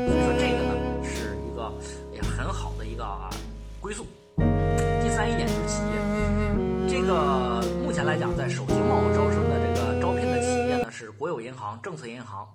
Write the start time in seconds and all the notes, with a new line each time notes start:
Already playing: B3
0.07 C#2 F3 G#3 B3 C#4, brush sweep
0.12 D#4
1.15 brush sweep, snare, hi-hat pedal
2.22 G#1, brush sweep, snare
3.31 brush sweep, snare, hi-hat pedal
4.03 muted upright bass stroke
4.37 F#1 D#3 G#3 A#3 C#5, brush sweep
4.42 D#4
5.47 G#3, brush sweep, snare, hi-hat pedal
6.19 F1
6.54 C#2 F#3 A#3, brush sweep
7.61 F3, brush sweep, snare, hi-hat pedal
7.97 A#2
8.33 C3
8.68 F2 B2 F3 G#3 D#4 G4, brush sweep, snare
9.42 A#3
9.75 B3, brush sweep, snare, hi-hat pedal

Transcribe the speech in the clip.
所以说，这个呢是一个也很好的一个归宿。第三一点就是企业。这个目前来讲，在首经贸招生的这个招聘的企业呢，是国有银行、政策银行。